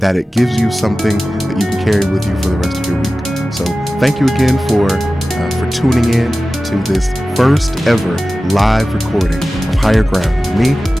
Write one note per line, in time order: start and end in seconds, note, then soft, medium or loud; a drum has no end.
0.37 2.00 F#2 medium
0.37 2.00 C#3 medium
0.37 2.00 A3 medium
0.37 0.92 F#4 medium
0.37 closed hi-hat medium
0.58 closed hi-hat soft
0.79 closed hi-hat medium
0.99 1.53 E4 medium
0.99 closed hi-hat medium
1.10 closed hi-hat soft
1.20 closed hi-hat medium
1.40 closed hi-hat medium
1.61 1.82 F#4 medium
1.61 closed hi-hat medium
1.72 closed hi-hat soft
1.93 closed hi-hat medium
2.02 3.65 D2 medium
2.02 3.65 A2 medium
2.02 3.65 F#3 medium
2.02 2.56 D4 medium
2.02 closed hi-hat medium
2.22 closed hi-hat medium
2.43 closed hi-hat medium
2.63 3.18 C#4 medium
2.63 closed hi-hat medium
2.75 closed hi-hat soft
2.84 closed hi-hat medium
3.05 closed hi-hat medium
3.25 3.47 C#4 medium
3.25 closed hi-hat medium
3.36 closed hi-hat soft
3.57 closed hi-hat medium
3.66 6.92 E2 medium
3.66 5.29 C#3 medium
3.66 5.29 G#3 medium
3.66 4.20 G#4 medium
3.66 closed hi-hat medium
3.87 closed hi-hat soft
4.07 closed hi-hat medium
4.28 4.82 G#4 medium
4.28 closed hi-hat soft
4.39 closed hi-hat soft
4.48 closed hi-hat medium
4.69 closed hi-hat medium
4.89 5.11 G#4 medium
4.89 closed hi-hat medium
5.01 closed hi-hat soft
5.21 closed hi-hat medium
5.30 6.93 B2 medium
5.30 6.93 A3 medium
5.30 5.85 F#4 medium
5.30 closed hi-hat medium
5.51 closed hi-hat soft
5.72 closed hi-hat medium
5.92 6.46 E4 medium
5.92 closed hi-hat soft
6.03 closed hi-hat soft
6.13 closed hi-hat medium
6.33 closed hi-hat soft
6.54 6.75 D4 medium
6.54 closed hi-hat medium
6.65 closed hi-hat soft
6.86 closed hi-hat medium
6.95 8.58 F#2 medium
6.95 8.58 C#3 medium
6.95 8.58 A3 medium
6.95 7.49 F#4 medium
6.95 kick loud
6.95 closed hi-hat medium
7.16 closed hi-hat soft
7.36 closed hi-hat medium
7.57 8.11 E4 medium
7.57 kick medium
7.57 closed hi-hat soft
7.68 closed hi-hat soft
7.77 snare loud
7.77 closed hi-hat medium
7.98 closed hi-hat soft
8.18 8.40 F#4 medium
8.18 closed hi-hat medium
8.29 closed hi-hat soft
8.50 closed hi-hat medium
8.59 10.22 A2 medium
8.59 9.13 D4 medium
8.59 kick loud
8.59 closed hi-hat medium
8.80 closed hi-hat soft
9.01 closed hi-hat medium
9.21 9.75 C#4 medium
9.21 kick medium
9.21 closed hi-hat soft
9.32 closed hi-hat soft
9.42 snare loud
9.42 closed hi-hat medium
9.62 closed hi-hat soft
9.73 kick medium
9.83 10.04 C#4 medium
9.83 closed hi-hat medium
9.94 kick medium
9.94 closed hi-hat soft
10.14 closed hi-hat medium
10.24 11.00 E2 medium
10.24 11.00 C#3 medium
10.24 11.00 G#3 medium
10.24 10.78 F#4 medium
10.24 kick loud
10.24 closed hi-hat medium
10.44 closed hi-hat soft
10.65 closed hi-hat medium
10.85 11.00 E4 medium
10.85 kick medium
10.85 closed hi-hat soft
10.97 closed hi-hat soft